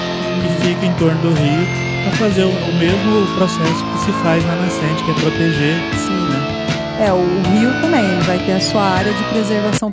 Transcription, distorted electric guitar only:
0.00 1.31 F2 medium
0.00 1.32 C3 medium
0.00 1.33 F3 medium
1.34 2.84 F2 medium
1.34 2.84 C3 medium
1.34 2.85 F3 medium
2.85 4.36 A2 medium
2.85 4.39 E3 medium
2.85 4.41 A3 medium
4.38 5.89 A2 medium
4.38 5.89 E3 medium
4.38 5.90 A3 medium
5.91 7.41 D3 medium
5.91 7.42 A3 medium
5.91 7.42 D4 medium
7.43 8.93 D3 medium
7.43 8.94 A3 medium
7.43 8.95 D4 medium
8.93 9.78 B2 medium
8.93 9.78 F#3 medium
8.93 9.78 B3 medium

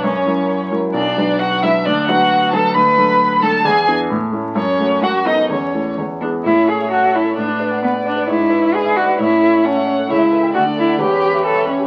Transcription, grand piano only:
0.04 0.26 F#2 medium
0.26 0.68 F#3 medium
0.26 0.68 E4 medium
0.26 0.68 A#4 medium
0.71 0.92 F#3 medium
0.71 0.92 E4 medium
0.71 0.93 A#4 medium
0.94 1.16 B1 medium
1.17 1.59 F#3 medium
1.17 1.59 D4 medium
1.17 1.59 B4 medium
1.63 1.84 F#3 medium
1.63 1.84 D4 medium
1.63 1.84 B4 medium
1.85 2.07 D2 medium
2.08 2.49 F#3 medium
2.08 2.49 D4 medium
2.08 2.49 B4 medium
2.53 2.73 F#3 medium
2.53 2.73 D4 medium
2.53 2.73 B4 medium
2.75 2.97 D2 medium
2.97 3.39 F#3 medium
2.97 3.39 D4 medium
2.97 3.39 A4 medium
3.42 3.63 F#3 medium
3.42 3.63 D4 medium
3.42 3.64 A4 medium
3.65 3.87 E2 medium
3.88 4.08 B3 medium
3.88 4.09 D4 medium
3.88 4.09 E4 medium
4.10 4.32 A2 medium
4.32 4.53 A3 medium
4.32 4.54 C#4 medium
4.32 4.54 E4 medium
4.55 4.78 F#2 medium
4.79 5.00 A3 medium
4.79 5.00 C#4 medium
4.79 5.00 F#4 medium
5.02 5.25 F#2 medium
5.26 5.47 B3 medium
5.26 5.47 D#4 medium
5.26 5.48 A4 medium
5.50 5.73 E2 medium
5.74 5.95 A3 soft
5.74 5.95 E4 soft
5.74 5.96 A4 medium
5.98 6.21 E2 medium
6.21 6.42 B3 soft
6.21 6.42 E4 soft
6.21 6.43 G#4 soft
6.45 7.34 A2 medium
6.56 6.75 C#4 soft
6.67 6.86 A4 soft
6.80 6.98 E5 medium
6.91 7.09 A5 medium
7.02 7.21 E5 medium
7.14 7.32 C#5 soft
7.24 7.36 A4 soft
7.37 8.25 A2 medium
7.48 7.66 D4 soft
7.60 7.78 B4 medium
7.71 7.89 F#5 medium
7.83 8.01 B5 medium
7.94 8.12 F#5 medium
8.05 8.23 D5 medium
8.16 8.28 B4 medium
8.27 9.16 G#2 medium
8.39 8.57 D4 soft
8.50 8.69 B4 soft
8.62 8.80 E5 medium
8.73 8.91 B5 medium
8.84 9.03 E5 medium
8.95 9.14 D5 medium
9.07 9.19 B4 medium
9.19 10.07 A2 medium
9.30 9.48 C#4 medium
9.41 9.60 A4 medium
9.53 9.71 E5 medium
9.64 9.82 A5 medium
9.76 9.94 E5 medium
9.87 10.05 C#5 medium
9.98 10.10 A4 medium
10.09 10.53 C#2 medium
10.21 10.39 E4 soft
10.32 10.50 A4 medium
10.43 10.54 G5 medium
10.54 10.98 D2 medium
10.66 10.84 D4 medium
10.76 10.95 A4 medium
10.88 10.99 F#5 medium
10.98 11.87 E2 medium
11.10 11.29 C#4 soft
11.22 11.40 G4 medium
11.33 11.52 E5 medium
11.45 11.63 G5 medium
11.57 11.75 E5 medium
11.68 11.86 C#5 medium
11.79 11.87 G4 soft

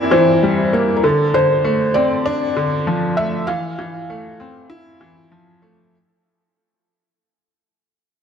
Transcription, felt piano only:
0.00 0.12 D5 medium
0.11 0.69 C5 loud
0.96 1.04 A#4 medium
1.03 1.35 A4 medium
1.34 1.97 C5 loud
1.94 3.21 D5 loud
3.17 3.49 E5 loud
3.47 5.27 F5 loud

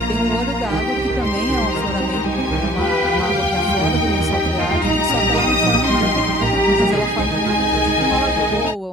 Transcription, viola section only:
0.00 0.69 A#3 medium
0.70 0.75 D#3 medium
0.70 2.72 D#4 medium
0.96 1.01 C4 medium
1.08 1.14 D#3 medium
1.22 1.27 G3 medium
1.35 1.40 C4 medium
1.48 1.53 D#3 medium
1.61 1.66 G3 medium
1.74 1.79 D#3 medium
1.86 1.91 G3 medium
1.99 2.04 C4 medium
2.13 2.18 D#3 medium
2.24 2.29 G3 medium
2.38 2.43 C4 medium
2.51 2.56 D#3 loud
2.63 2.68 G3 medium
2.77 2.82 F3 medium
2.77 3.78 G4 medium
3.03 3.08 B3 medium
3.16 3.21 F3 medium
3.29 3.34 G3 medium
3.41 3.46 B3 medium
3.54 3.59 F3 medium
3.67 3.72 G3 medium
3.79 3.85 D#3 medium
3.79 6.90 D#4 medium
3.93 3.98 G3 medium
4.05 4.11 C4 medium
4.18 4.24 D#3 medium
4.31 4.36 G3 medium
4.44 4.49 C4 medium
4.57 4.63 D#3 medium
4.70 4.75 G3 medium
4.83 4.88 G3 loud
5.09 5.15 C#4 medium
5.22 5.27 G3 medium
5.34 5.40 A#3 medium
5.48 5.53 C#4 medium
5.62 5.67 G3 loud
5.74 5.80 A#3 medium
5.88 5.93 G3 medium
6.01 6.07 A#3 medium
6.14 6.20 C#4 medium
6.27 6.33 G3 medium
6.40 6.46 A#3 medium
6.52 6.58 C#4 medium
6.66 6.71 G3 loud
6.79 6.84 A#3 medium
6.91 6.97 D#3 medium
6.91 8.76 D#4 medium
7.18 7.23 C4 medium
7.31 7.36 D#3 medium
7.45 7.50 G#3 medium
7.58 7.64 C4 medium
7.72 7.77 D#3 medium
7.85 7.90 G#3 medium
7.97 8.03 D#3 medium
8.10 8.16 G#3 medium
8.24 8.30 C4 medium
8.37 8.42 D#3 loud
8.50 8.56 G#3 medium
8.63 8.68 C4 medium

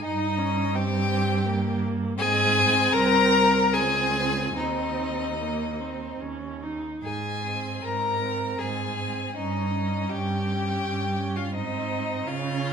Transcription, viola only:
0.03 0.40 D#4 medium
0.39 0.77 C#4 medium
0.75 1.47 C4 medium
1.46 2.18 A#3 medium
2.19 3.70 C4 medium
3.74 4.55 C4 medium
4.56 5.29 C4 medium
5.39 5.82 A#3 medium
5.80 6.23 C4 medium
6.21 6.64 C#4 medium
6.63 7.04 D#4 medium
7.45 8.20 C4 medium
8.22 8.96 C4 soft
8.98 9.35 C4 soft
9.36 9.72 C#4 soft
9.73 10.45 C#4 medium
10.46 11.16 C#4 medium
11.17 11.53 C#4 medium
11.54 12.29 C4 medium
12.27 12.72 C#4 medium

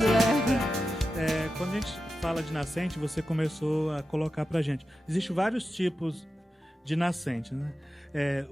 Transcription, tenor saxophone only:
0.00 0.22 E4 loud
0.20 0.49 D4 medium
0.47 1.01 C4 medium
1.28 1.53 D4 medium
1.56 1.84 D4 medium
1.83 2.09 F4 loud
2.10 2.38 F4 loud
2.36 2.65 A4 loud
2.63 2.91 F4 medium
2.90 3.46 A4 loud
3.44 4.00 D4 loud
3.99 5.61 F4 loud

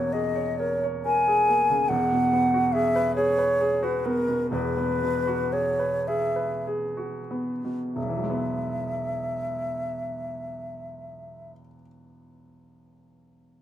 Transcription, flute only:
0.00 0.14 C#5 medium
0.13 0.60 D#5 loud
0.59 0.84 C#5 loud
1.05 1.90 G#5 loud
1.88 2.74 F#5 loud
2.73 3.15 E5 loud
3.16 3.85 C#5 loud
3.83 4.07 B4 medium
4.05 4.50 A#4 loud
4.51 5.54 B4 loud
5.53 6.09 C#5 loud
6.08 6.67 E5 loud
7.95 11.52 E5 medium

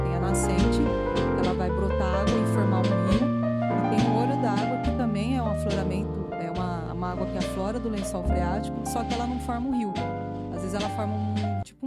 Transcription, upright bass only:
0.00 0.57 C2 medium
0.59 0.87 A#1 loud
0.87 1.14 G1 medium
1.15 1.41 F1 medium
1.43 2.25 D2 medium
2.28 3.10 A2 medium
3.11 3.95 A#2 medium
3.98 4.81 B2 medium
4.84 6.23 D#2 medium
6.27 muted upright bass stroke soft
6.56 8.21 A#1 medium
8.25 9.63 D2 medium
9.69 muted upright bass stroke soft
9.96 10.76 G1 medium
10.82 11.61 G2 medium

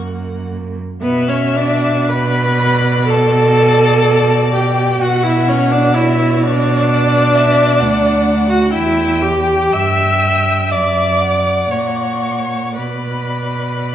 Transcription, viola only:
0.00 0.78 A#3 medium
1.02 1.30 B3 medium
1.28 1.57 C#4 medium
1.56 2.11 D4 medium
2.09 3.08 B4 loud
3.08 4.51 A4 loud
4.54 5.03 G4 medium
5.01 5.25 F#4 medium
5.23 5.50 E4 medium
5.48 5.73 C#4 medium
5.71 5.96 D4 loud
5.95 6.44 E4 medium
6.43 8.49 D4 loud
8.49 8.72 F#4 medium
8.73 9.24 E4 medium
9.22 9.75 G4 medium
9.73 10.73 E5 loud
10.72 11.73 D5 medium
11.71 11.80 C#5 medium
11.79 11.88 D5 medium
11.87 11.97 C#5 medium
11.96 12.05 D5 medium
12.03 12.14 C#5 medium
12.13 12.24 D5 medium
12.22 12.33 C#5 medium
12.31 12.40 D5 soft
12.39 12.76 C#5 medium
12.77 13.95 B4 medium

